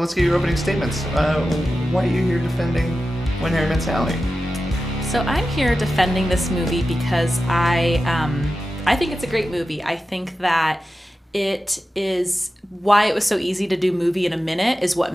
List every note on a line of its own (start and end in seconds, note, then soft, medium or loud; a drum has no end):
0.19 0.49 C#1 loud
0.19 0.51 C#2 loud
0.19 kick loud
0.19 open hi-hat medium
0.52 0.82 D1 medium
0.52 0.83 D2 loud
0.52 kick loud
0.84 1.14 C#1 medium
0.84 1.16 C#2 loud
0.84 open hi-hat medium
1.17 1.62 E1 loud
1.17 1.64 E2 loud
1.17 kick loud
1.50 snare loud
1.50 open hi-hat medium
1.65 3.22 B1 loud
1.65 3.25 B2 loud
1.65 kick loud
2.14 open hi-hat medium
2.48 snare soft
2.78 kick loud
2.78 open hi-hat medium
3.26 3.71 G1 medium
3.26 3.74 G2 loud
3.26 kick loud
3.43 open hi-hat medium
3.74 4.19 E1 loud
3.74 4.22 E2 loud
3.74 kick loud
4.07 snare loud
4.07 open hi-hat medium
4.23 4.68 F#1 loud
4.23 4.71 F#2 loud
4.23 kick loud
4.71 5.32 C#1 medium
4.71 5.35 C#2 loud
4.71 kick loud
4.71 open hi-hat medium
5.35 5.66 C#1 loud
5.35 5.67 C#2 loud
5.35 kick loud
5.35 open hi-hat medium
5.68 5.98 D1 medium
5.68 6.00 D2 loud
5.68 kick loud
6.00 6.30 C#1 medium
6.00 6.32 C#2 loud
6.00 open hi-hat medium
6.32 6.78 E1 medium
6.32 6.82 E2 loud
6.32 kick loud
6.65 snare loud
6.65 open hi-hat medium
6.81 8.39 B1 loud
6.81 8.42 B2 loud
6.81 kick loud
7.30 open hi-hat medium
7.64 snare soft
7.95 kick loud
7.95 open hi-hat medium
8.43 8.88 G1 medium
8.43 8.91 G2 loud
8.43 kick loud
8.60 open hi-hat medium
8.92 9.22 E1 medium
8.92 9.23 E2 loud
8.92 kick loud
9.25 9.54 D1 loud
9.25 9.56 D2 loud
9.25 snare medium
9.57 9.72 E1 medium
9.57 9.72 E2 loud
9.57 high tom medium
9.73 9.88 C#1 loud
9.73 9.88 C#2 loud
9.73 high tom medium
9.89 10.04 G#1 medium
9.89 10.05 G#2 loud
9.89 mid tom medium
10.05 10.20 C#1 medium
10.05 10.21 C#2 loud
10.21 10.52 E1 medium
10.21 10.53 E2 loud
10.21 floor tom loud
10.38 floor tom loud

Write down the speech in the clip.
Let's get your opening statements. Uh, why are you here defending when Harry Met Sally? So I'm here defending this movie because I um, I think it's a great movie. I think that it is why it was so easy to do movie in a minute is what